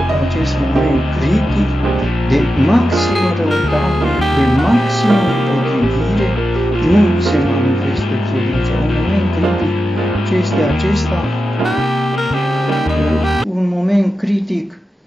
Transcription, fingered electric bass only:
0.00 0.35 F1 loud
0.40 0.89 C2 medium
0.94 1.43 D2 medium
1.49 1.97 C2 medium
2.02 2.51 A#1 medium
2.56 3.05 F2 medium
3.10 3.59 G2 medium
3.63 4.13 D2 medium
4.18 4.67 D#2 medium
4.72 5.21 A#2 medium
5.27 5.76 C3 medium
5.82 6.35 A1 medium
6.35 6.84 A#1 loud
6.90 7.39 F2 medium
7.44 7.93 G2 medium
7.98 8.47 G#2 loud
8.52 9.01 A#1 medium
9.07 9.55 F2 medium
9.62 10.10 G2 medium
10.15 10.64 G#2 medium
10.70 11.18 D#2 medium
11.23 11.72 A#2 medium
11.78 12.26 C3 medium
12.31 12.80 C#3 medium
12.86 13.35 D#2 medium
13.39 13.44 A#2 medium

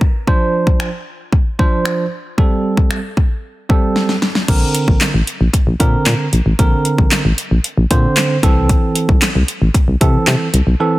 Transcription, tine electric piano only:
0.27 0.89 F3 medium
0.27 0.89 D4 medium
0.27 0.89 C5 medium
1.59 2.05 F3 medium
1.59 2.05 D4 medium
1.59 2.05 C5 medium
2.38 2.99 G3 medium
2.38 2.99 C4 medium
2.38 2.99 A4 medium
3.69 4.15 G3 medium
3.69 4.16 C4 medium
3.69 4.16 A4 medium
4.48 5.10 D3 medium
4.48 5.10 C4 medium
4.48 5.10 A#4 medium
5.80 6.26 D3 medium
5.80 6.26 C4 medium
5.80 6.26 A#4 medium
6.59 7.20 D3 medium
6.59 7.20 C4 medium
6.59 7.20 A#4 medium
7.90 8.36 D3 medium
7.90 8.37 C4 medium
7.90 8.37 C5 medium
8.43 9.27 E3 medium
8.43 9.27 C4 medium
8.43 9.28 A4 medium
10.01 10.47 E3 medium
10.01 10.47 C4 medium
10.01 10.47 A4 loud
10.80 10.98 E3 medium
10.80 10.98 C4 medium
10.80 10.98 A4 medium

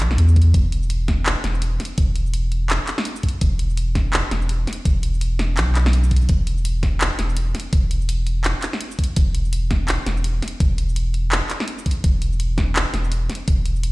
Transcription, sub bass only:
0.01 0.17 B1 medium
0.18 0.53 E2 loud
0.54 1.35 E1 loud
1.44 1.79 E1 medium
1.98 2.79 E1 loud
3.42 4.23 E1 loud
4.31 4.66 E1 medium
4.86 5.59 E1 loud
5.58 6.28 B1 loud
6.29 7.10 E1 loud
7.19 7.54 E1 medium
7.73 8.54 E1 loud
9.17 9.98 E1 loud
10.06 10.41 E1 medium
10.60 11.41 E1 loud
12.04 12.85 E1 loud
12.94 13.29 E1 medium
13.48 13.92 E1 loud

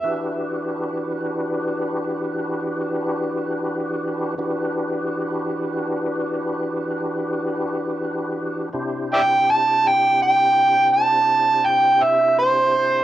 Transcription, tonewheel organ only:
0.03 4.35 E3 medium
0.03 4.35 D4 medium
0.03 4.35 F#4 medium
0.03 4.35 G4 medium
0.03 4.35 B4 medium
4.38 8.69 E3 medium
4.38 8.69 D4 medium
4.38 8.69 F#4 medium
4.38 8.70 G4 medium
4.38 8.69 B4 medium
8.73 13.03 C3 medium
8.73 13.03 D4 medium
8.73 13.03 E4 medium
8.73 13.03 G4 medium
8.73 13.03 C5 medium

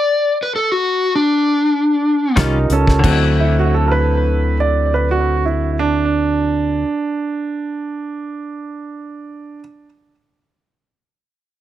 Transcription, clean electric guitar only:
2.36 2.57 D#3 medium
2.36 2.57 G3 medium
2.36 2.57 C#4 medium
2.36 2.58 F4 loud
2.99 6.83 D3 medium
3.05 6.88 F#3 medium
3.05 6.92 C4 medium
3.12 6.96 E4 medium

